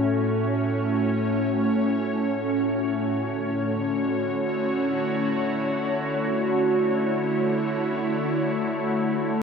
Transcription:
Already playing: A2 A3 C#4 F#4 C#5
3.16 D3
3.54 F#4
3.86 A3
4.28 E4

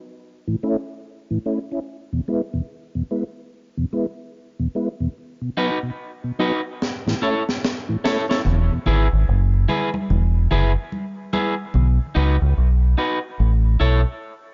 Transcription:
0.48 A2 E3
0.63 A3 C#4 E4
1.30 A2 E3
1.46 A3 C#4 E4
1.72 C#4 E4
2.13 E2 B2
2.28 G#3 B3 E4
2.54 E2 B2
2.95 E2 B2
3.11 G#3 B3 E4
3.77 E2 B2
3.93 G#3 B3 E4
4.59 E2 B2
4.75 G#3 B3 E4
5.00 E2 B2
5.42 B2
5.57 F#3 B3 D#4 F#4 B4
5.83 B2
6.24 B2
6.39 F#3 B3 D#4 F#4 B4
6.82 snare
7.06 A2 E3, snare
7.21 A3 C#4 E4 A4 C#5
7.49 snare
7.65 snare
7.89 A2 E3
8.04 A3 C#4 E4 A4 C#5, snare
8.29 C#4 E4 A4 C#5, snare
8.45 E1, low conga
8.71 E2 B2
8.86 G#1 E4 G#4 B4, low conga
9.13 G#1
9.29 F#1
9.69 E4 G#4 B4, high conga, low conga
9.94 muted clean electric guitar stroke, high conga
10.10 E1, high conga, low conga
10.51 F#1 E4 G#4 B4, low conga
10.92 high conga
11.33 E4 G#4 B4, high conga
11.74 B1, low conga
12.15 C#2 D#4 F#4 B4
12.42 C#2
12.57 B1
12.98 D#4 F#4 B4
13.40 A1
13.80 B1 E4 A4 C#5

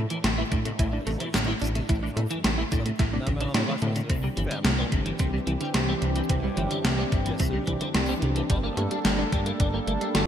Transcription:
0.10 E3, closed hi-hat
0.24 A1 A2 D3, snare, closed hi-hat
0.38 E3 E4
0.51 A2 D4, kick, closed hi-hat
0.65 C3 A3, closed hi-hat
0.79 A1 A2 E4, kick, closed hi-hat
0.93 A2 D4
1.07 A1 C3 A3, closed hi-hat
1.20 E3, closed hi-hat
1.34 A1 A2 D3, snare, closed hi-hat
1.48 E3 E4
1.61 A1 A2 D4, closed hi-hat
1.75 C3 A3, closed hi-hat
1.89 A1 A2 E4, kick, closed hi-hat
2.03 A2 D4
2.16 A2 C3 A3, closed hi-hat
2.30 E3, closed hi-hat
2.44 A1 A2 D3, snare, closed hi-hat
2.58 E3 E4
2.72 A2 D4, kick, closed hi-hat
2.86 C3 A3, closed hi-hat
2.99 A1 A2 E4, kick, snare, closed hi-hat
3.13 A2 D4
3.27 A1 C3 E3, kick, closed hi-hat
3.41 E3 D4, closed hi-hat
3.54 A2 D4, snare, closed hi-hat
3.68 E3 A3
3.82 A2 D3, closed hi-hat
3.96 C3 D3, closed hi-hat
4.10 C2 C3 E3 C4 D4 G4, kick, closed hi-hat
4.23 C3 G3
4.37 G1 E3, closed hi-hat
4.51 D3 G3, closed hi-hat
4.64 C2 C3, snare, closed hi-hat
4.78 G3 C4
4.92 G1 C3, kick, closed hi-hat
5.06 E3, closed hi-hat
5.19 C2 C3 C4, kick, closed hi-hat
5.33 C3 G3
5.47 C2 E3, closed hi-hat
5.61 D3 G3, closed hi-hat
5.74 C2 C3, snare, closed hi-hat
5.88 G3 C4
6.02 C2 C3, closed hi-hat
6.16 E3, closed hi-hat
6.29 C2 C3 C4, kick, closed hi-hat
6.43 C3 G3
6.57 G1 E3, closed hi-hat
6.71 D3 G3, closed hi-hat
6.84 C2 C3, snare, closed hi-hat
6.98 G3 C4
7.12 G1 C3, kick, closed hi-hat
7.26 E3, closed hi-hat
7.40 C2 C3 C4, kick, closed hi-hat
7.53 C3 G3
7.67 C2 E3, kick, closed hi-hat
7.81 D3 G3, closed hi-hat
7.95 C2 C3, snare, closed hi-hat
8.08 G3 C4
8.22 C2 C3, closed hi-hat
8.36 E3, closed hi-hat
8.50 G1 G3 A#3 D4 A4, kick, closed hi-hat
8.63 G3 A#3
8.77 G2 A3 A#3, closed hi-hat
8.91 G3 D4, closed hi-hat
9.05 G1 D3 G3, snare, closed hi-hat
9.19 D4
9.32 G2 D3 G3, kick, closed hi-hat
9.46 A3 A#3, closed hi-hat
9.60 G1 G3 D4, kick, closed hi-hat
9.74 G3 A#3
9.87 G1 A3 A#3, closed hi-hat
10.01 G3 D4, closed hi-hat
10.15 G1 D3 G3, snare, closed hi-hat

